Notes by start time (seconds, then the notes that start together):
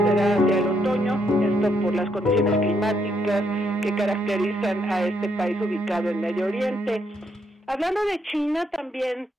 Already playing: A#1 G#3 C#4 F#4 G#4 A#4
0.38 G#3 C#4 F#4
1.28 G#3 C#4 F#4
2.23 G#2 G#3 B4
2.32 G#3
2.39 D#4
2.46 G#4
2.52 D#5